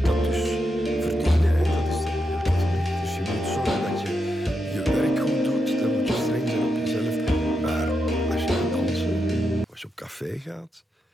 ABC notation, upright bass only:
X:1
M:12/8
L:1/8
Q:3/8=50
K:Gm
V:1 name="Upright bass" clef=bass
D,,3 E,,3 F,,3 G,,3 | C,3 B,,3 E,,3 F,,3 |]